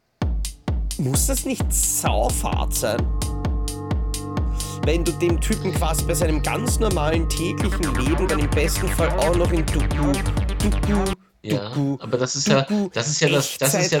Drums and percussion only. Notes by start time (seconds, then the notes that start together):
0.22 kick
0.45 open hi-hat
0.68 kick
0.91 open hi-hat
1.14 kick
1.37 open hi-hat
1.60 kick
1.83 open hi-hat
2.06 kick
2.29 kick, open hi-hat
2.52 kick
2.76 open hi-hat
2.99 kick
3.22 kick, open hi-hat
3.45 kick
3.68 open hi-hat
3.91 kick
4.14 open hi-hat
4.37 kick
4.60 open hi-hat
4.83 kick
5.06 open hi-hat
5.29 kick
5.52 open hi-hat
5.76 kick
5.99 kick, open hi-hat
6.22 kick
6.45 open hi-hat
6.68 kick
6.91 kick, open hi-hat
7.14 kick
7.37 open hi-hat
7.60 kick, closed hi-hat
7.72 closed hi-hat
7.83 open hi-hat
7.95 closed hi-hat
8.06 kick, closed hi-hat
8.18 closed hi-hat
8.29 open hi-hat
8.41 closed hi-hat
8.52 kick, closed hi-hat
8.64 closed hi-hat
8.75 open hi-hat
8.87 closed hi-hat
8.98 kick, closed hi-hat
9.10 closed hi-hat
9.22 open hi-hat
9.33 closed hi-hat
9.45 kick, closed hi-hat
9.57 closed hi-hat
9.68 kick, open hi-hat
9.80 closed hi-hat
9.91 kick, closed hi-hat
10.03 closed hi-hat
10.14 open hi-hat
10.26 closed hi-hat
10.37 kick, closed hi-hat
10.49 closed hi-hat
10.60 kick, open hi-hat
10.72 closed hi-hat
10.83 kick, closed hi-hat
10.95 closed hi-hat
11.06 open hi-hat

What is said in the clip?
muss das nicht saufahrt sein? Wenn du dem Typen quasi bei seinem ganz normalen täglichen Leben dann im besten Fall auch noch in Doku, Doku, Ja, Doku, aber das ist ja, Doku das ist ja das, das ist ja